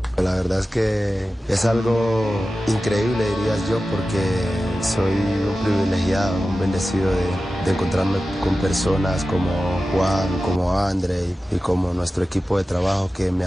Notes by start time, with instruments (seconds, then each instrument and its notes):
1.63 distorted electric guitar A2, string section C#5 E5 A5
1.94 distorted electric guitar A3
2.23 distorted electric guitar C#4
2.54 distorted electric guitar A4
2.84 distorted electric guitar A3
3.14 distorted electric guitar A4
3.45 distorted electric guitar C#4
3.76 distorted electric guitar E3
4.06 distorted electric guitar A2
4.36 distorted electric guitar A3
4.66 distorted electric guitar C#4
4.97 distorted electric guitar A4
5.26 distorted electric guitar A3
5.55 distorted electric guitar A4
5.85 distorted electric guitar C#4
6.16 distorted electric guitar E3
6.44 distorted electric guitar G2, string section A#4 F5 G5
6.77 distorted electric guitar A#3
7.07 distorted electric guitar D4
7.36 distorted electric guitar G4
7.67 distorted electric guitar A#3
7.98 distorted electric guitar G4
8.28 distorted electric guitar D4
8.57 distorted electric guitar F3
8.87 distorted electric guitar D3, string section D5 A5
9.18 distorted electric guitar A3
9.48 distorted electric guitar D4
9.78 distorted electric guitar F4
10.08 distorted electric guitar A3
10.39 distorted electric guitar F4